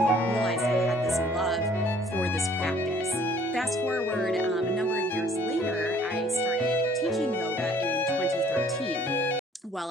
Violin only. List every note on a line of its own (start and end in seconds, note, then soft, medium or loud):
0.07 0.58 A#4 medium
0.59 1.11 F#4 medium
1.10 1.56 G#4 medium
1.60 1.66 G#4 medium
1.74 1.85 F#4 medium
1.85 1.93 A5 medium
2.11 2.39 G#5 medium
2.37 2.64 F#5 medium
2.62 2.75 E5 medium
2.76 2.87 D#5 medium
2.87 3.02 E5 medium
3.01 3.13 F#5 medium
3.11 3.39 G#5 medium
3.37 3.61 F#5 medium
3.61 3.88 E5 medium
3.87 4.13 D#5 medium
4.12 4.37 C#5 medium
4.37 4.45 F#5 medium
4.62 4.85 E5 medium
4.86 5.10 A5 medium
5.10 5.18 G#5 medium
5.37 5.61 F#5 medium
5.62 5.74 E5 medium
5.75 5.87 D#5 medium
5.86 6.00 E5 medium
5.99 6.09 F#5 medium
6.10 6.18 G#5 medium
6.34 6.59 F#5 medium
6.60 6.85 E5 medium
6.84 7.10 D#5 medium
7.09 7.35 C#5 medium
7.33 7.59 F#5 medium
7.57 7.84 E5 medium
7.82 8.10 G#5 medium
8.08 8.34 F#5 medium
8.32 8.58 E5 medium
8.57 8.69 D#5 medium
8.71 8.82 C#5 medium
8.82 8.96 D#5 medium
8.95 9.08 F#5 medium
9.06 9.32 G#5 medium
9.31 9.39 F#5 medium